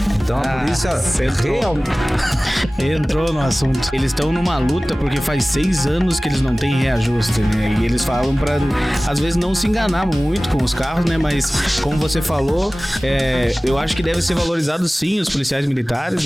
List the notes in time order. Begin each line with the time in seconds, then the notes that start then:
Already playing: F1 G#5
0.10 percussion blips, claves
0.20 F4, kick
0.44 G#1 F3, closed hi-hat, percussion blips
0.58 F1
0.67 kick, snare, percussion blips, claves
0.81 F4, percussion blips
0.91 F2, closed hi-hat
1.05 G#1 F3
1.15 F1, kick
1.28 percussion blips, claves
1.38 F4, closed hi-hat
1.62 F3, kick, snare
1.76 D#1, percussion blips
1.86 F1, closed hi-hat, percussion blips, claves
1.99 F4
2.09 kick, percussion blips
2.23 F3, percussion blips
2.33 G#1, closed hi-hat
2.47 F1, percussion blips, claves
2.56 F4, kick, snare, percussion blips
2.80 F2 F3, closed hi-hat
2.94 G#1
3.04 F1, kick, percussion blips, claves
3.17 F4
3.27 closed hi-hat
3.41 F3, percussion blips
3.51 kick, snare
3.65 D#1, percussion blips, claves
3.75 F1 F4, closed hi-hat
3.88 percussion blips
3.98 F3, kick
4.22 G#1, closed hi-hat, percussion blips, claves
4.35 F1 F4, percussion blips
4.45 kick, snare, percussion blips
4.59 F3
4.69 F2, closed hi-hat, percussion blips
4.83 G#1, percussion blips, claves
4.93 F1 F4, kick
5.06 percussion blips
5.16 F3, closed hi-hat, percussion blips
5.40 kick, snare, percussion blips, claves
5.54 D#1 F4
5.63 F1, closed hi-hat, percussion blips
5.77 F3
5.87 kick
6.01 percussion blips, claves
6.11 C2 F4, closed hi-hat
6.24 percussion blips
6.34 G#1 D#3, kick, snare
6.48 percussion blips
6.58 F2, closed hi-hat, percussion blips, claves
6.72 F3
6.82 F1 F3, kick, tambourine
6.95 snare
7.05 closed hi-hat, tambourine, percussion blips, claves
7.19 F3
7.29 kick, snare, tambourine
7.42 D#1 F3, snare
7.52 F1, closed hi-hat, tambourine, percussion blips
7.66 percussion blips, claves
7.76 F3, kick, tambourine
7.90 closed hi-hat
8.00 G#1 F3, snare, closed hi-hat, tambourine, percussion blips
8.13 F1, snare
8.23 kick, snare, tambourine, percussion blips, claves
8.37 F3, percussion blips
8.47 F2, closed hi-hat, tambourine
8.61 G#1 F3
8.71 F1, kick, tambourine
8.84 percussion blips, claves
8.94 F3, closed hi-hat, tambourine
9.18 F3, kick, snare, tambourine
9.31 D#1, closed hi-hat, percussion blips
9.41 F1, snare, closed hi-hat, tambourine, percussion blips, claves
9.55 F3
9.65 kick, tambourine, percussion blips
9.79 F3, percussion blips
9.89 G#1, closed hi-hat, tambourine
10.02 F1, percussion blips, claves
10.12 F3, kick, snare, tambourine, percussion blips
10.36 F2 F3, closed hi-hat, tambourine
10.50 G#1
10.59 F1, kick, tambourine, percussion blips, claves
10.73 F3, snare
10.83 closed hi-hat, tambourine
10.97 F3, percussion blips
11.06 kick, snare, tambourine
11.20 D#1, snare, percussion blips, claves
11.30 F1 F3, closed hi-hat, tambourine
11.44 percussion blips
11.54 F3, kick, tambourine
11.68 closed hi-hat
11.77 G#1, snare, closed hi-hat, tambourine, percussion blips, claves
11.91 F1 F3, snare, percussion blips
12.01 kick, snare, tambourine, percussion blips
12.15 F3
12.25 F2, closed hi-hat, tambourine, percussion blips
12.39 G#1, percussion blips, claves
12.48 F1 F3, kick, tambourine
12.62 percussion blips
12.72 F3, closed hi-hat, tambourine, percussion blips
12.95 kick, snare, tambourine, percussion blips, claves
13.09 D#1 F3, closed hi-hat
13.19 F1, snare, closed hi-hat, tambourine, percussion blips
13.33 F3
13.43 kick, tambourine
13.57 percussion blips, claves
13.67 G#1 F3, closed hi-hat, tambourine
13.80 F1, percussion blips
13.90 F3, kick, snare, tambourine
14.04 kick, percussion blips
14.14 F2, closed hi-hat, tambourine, percussion blips, claves
14.28 G#1 F3
14.38 F1 F3, kick, tambourine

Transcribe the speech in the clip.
Então a Ah, polícia você entrou. real, Entrou no assunto. Eles estão numa luta porque faz seis anos que eles não têm reajuste, né? E eles falam pra, às vezes, não se enganar muito com os carros, né? Mas, como você falou, é, eu acho que deve ser valorizado sim os policiais militares,